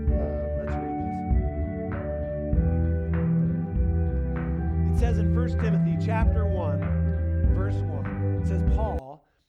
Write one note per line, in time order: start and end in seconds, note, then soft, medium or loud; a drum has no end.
0.06 0.48 D2 loud
0.06 0.36 D3 medium
0.06 2.51 D3 medium
0.06 0.36 A3 medium
0.06 2.51 A3 medium
0.06 0.37 D4 medium
0.06 0.38 F#4 medium
0.06 2.51 F#4 medium
0.06 0.72 D5 loud
0.06 kick medium
0.06 crash loud
0.37 0.56 D3 medium
0.37 0.56 A3 medium
0.37 0.56 D4 medium
0.37 0.54 F#4 medium
0.37 tambourine medium
0.55 0.66 D2 medium
0.55 0.69 A3 soft
0.55 0.69 D4 medium
0.55 0.68 F#4 medium
0.68 0.94 D3 loud
0.68 0.99 D3 medium
0.68 1.00 A3 medium
0.68 1.00 D4 medium
0.68 1.01 F#4 medium
0.68 1.31 F#5 loud
0.68 clap loud
1.00 1.25 F#2 medium
1.00 1.18 D3 medium
1.00 1.18 A3 medium
1.00 1.19 D4 medium
1.00 1.17 F#4 medium
1.00 tambourine medium
1.18 1.50 A3 soft
1.18 1.49 D4 medium
1.18 1.48 F#4 medium
1.31 1.56 D2 medium
1.31 1.89 E5 loud
1.31 kick loud
1.49 1.60 A3 soft
1.49 1.61 D4 medium
1.49 1.61 F#4 medium
1.60 1.86 F#2 medium
1.60 1.79 D3 medium
1.60 1.79 A3 medium
1.60 1.79 D4 medium
1.60 1.79 F#4 medium
1.60 tambourine medium
1.80 2.09 A3 soft
1.80 2.09 D4 medium
1.80 2.09 F#4 medium
1.92 2.17 D2 medium
1.92 2.49 D5 loud
1.92 clap loud
2.10 2.20 D3 medium
2.10 2.21 A3 medium
2.10 2.21 D4 medium
2.10 2.22 F#4 medium
2.21 2.47 D2 medium
2.21 2.52 D3 medium
2.21 2.53 A3 medium
2.21 2.53 D4 medium
2.21 2.53 F#4 medium
2.21 tambourine medium
2.53 2.93 E2 loud
2.53 2.84 E2 medium
2.53 2.84 B2 medium
2.53 2.83 E3 medium
2.53 7.41 E3 medium
2.53 2.84 G3 medium
2.53 4.97 B3 medium
2.53 2.85 B3 medium
2.53 7.41 G4 medium
2.53 2.85 G4 medium
2.53 3.36 B4 loud
2.53 kick loud
2.84 3.02 E3 medium
2.84 3.03 G3 medium
2.84 3.02 B3 medium
2.84 3.01 G4 medium
2.84 tambourine medium
3.02 3.12 E2 medium
3.02 3.14 E3 soft
3.02 3.14 G3 medium
3.02 3.15 B3 medium
3.02 3.14 G4 medium
3.14 3.45 E2 medium
3.14 3.45 B2 medium
3.14 3.39 E3 loud
3.14 3.43 E3 medium
3.14 3.44 G3 medium
3.14 3.44 B3 medium
3.14 3.45 G4 medium
3.14 clap loud
3.40 3.62 E3 medium
3.40 3.48 C5 medium
3.44 3.70 F#2 medium
3.44 3.61 G3 medium
3.44 3.61 B3 medium
3.44 3.60 G4 medium
3.44 3.76 B4 medium
3.44 tambourine medium
3.61 3.94 E3 medium
3.61 3.94 G3 soft
3.61 3.93 B3 medium
3.61 3.92 G4 medium
3.76 4.01 E2 loud
3.76 4.64 B4 medium
3.76 kick medium
3.94 4.05 E3 medium
3.94 4.06 G3 soft
3.94 4.06 B3 soft
3.94 4.06 G4 medium
4.06 4.37 C2 medium
4.06 4.25 E3 medium
4.06 4.25 G3 medium
4.06 4.25 B3 medium
4.06 4.24 G4 medium
4.06 tambourine medium
4.25 4.54 E3 soft
4.25 4.54 G3 soft
4.25 4.54 B3 medium
4.25 4.54 G4 medium
4.37 4.62 D2 loud
4.37 clap loud
4.55 4.68 E2 medium
4.55 4.68 B2 medium
4.55 4.66 E3 medium
4.55 4.67 G3 medium
4.55 4.67 B3 medium
4.55 4.68 G4 medium
4.67 4.93 E2 medium
4.67 4.86 E3 medium
4.67 4.86 G3 medium
4.67 4.86 B3 medium
4.67 4.85 G4 medium
4.67 tambourine medium
4.86 4.97 E3 soft
4.86 4.98 G3 soft
4.86 4.99 B3 medium
4.86 4.98 G4 medium
4.98 5.39 E2 loud
4.98 5.27 E3 medium
4.98 5.28 G3 medium
4.98 7.42 C4 medium
4.98 5.28 C4 medium
4.98 5.29 G4 medium
4.98 5.62 C5 medium
4.98 kick loud
5.28 5.47 E3 medium
5.28 5.48 G3 medium
5.28 5.48 C4 medium
5.28 5.46 G4 medium
5.28 tambourine medium
5.47 5.58 E2 medium
5.47 5.59 G3 soft
5.47 5.60 C4 medium
5.47 5.60 G4 medium
5.60 5.85 E3 medium
5.60 5.91 E3 medium
5.60 5.91 G3 medium
5.60 5.91 C4 medium
5.60 5.91 G4 medium
5.60 6.25 E5 medium
5.60 clap loud
5.90 6.16 G2 loud
5.90 6.10 E3 medium
5.90 6.10 G3 medium
5.90 6.10 C4 medium
5.90 tambourine medium
5.95 6.09 G4 medium
6.10 6.41 G3 soft
6.10 6.41 C4 medium
6.10 6.40 G4 medium
6.22 6.47 E2 loud
6.22 6.87 D5 loud
6.22 kick loud
6.41 6.53 G3 soft
6.41 6.53 C4 medium
6.41 6.53 G4 medium
6.52 6.77 G2 medium
6.52 6.71 E3 medium
6.52 6.72 G3 medium
6.52 6.72 C4 medium
6.52 6.72 G4 medium
6.52 tambourine medium
6.73 7.03 G3 soft
6.73 7.02 C4 medium
6.73 7.02 G4 medium
6.83 7.08 E2 medium
6.83 7.49 C5 medium
6.83 clap loud
7.03 7.12 E3 medium
7.03 7.13 G3 medium
7.03 7.14 C4 medium
7.03 7.14 G4 medium
7.13 7.39 E2 medium
7.13 7.44 E3 medium
7.13 7.44 G3 medium
7.13 7.45 C4 medium
7.13 7.45 G4 medium
7.13 tambourine medium
7.43 7.84 G1 loud
7.43 7.75 G2 medium
7.43 7.75 D3 medium
7.43 8.99 G3 medium
7.43 7.73 G3 medium
7.43 7.74 B3 medium
7.43 8.99 D4 medium
7.43 7.75 D4 medium
7.43 7.76 G4 medium
7.43 8.99 B4 medium
7.43 8.38 B4 loud
7.43 kick loud
7.75 7.93 G3 medium
7.75 7.93 B3 medium
7.75 7.92 D4 medium
7.75 7.91 G4 medium
7.75 tambourine medium
7.93 8.04 G1 medium
7.93 8.04 G3 soft
7.93 8.05 B3 soft
7.93 8.05 D4 medium
7.93 8.05 G4 medium
8.05 8.36 G2 medium
8.05 8.31 G2 loud
8.05 8.36 D3 medium
8.05 8.34 G3 medium
8.05 8.35 B3 medium
8.05 8.35 D4 medium
8.05 8.36 G4 medium
8.05 clap loud
8.35 8.62 E2 medium
8.35 8.54 G3 medium
8.35 8.55 B3 medium
8.35 8.54 D4 medium
8.35 8.53 G4 medium
8.35 8.66 B4 medium
8.35 tambourine medium
8.54 8.84 G3 soft
8.54 8.83 B3 medium
8.54 8.83 D4 medium
8.54 8.82 G4 medium
8.67 8.92 D2 loud
8.67 8.99 B4 medium
8.67 kick loud
8.83 8.94 G3 soft
8.83 8.95 B3 soft
8.83 8.96 D4 medium
8.83 8.96 G4 medium
8.95 8.99 G3 medium
8.95 8.99 B3 soft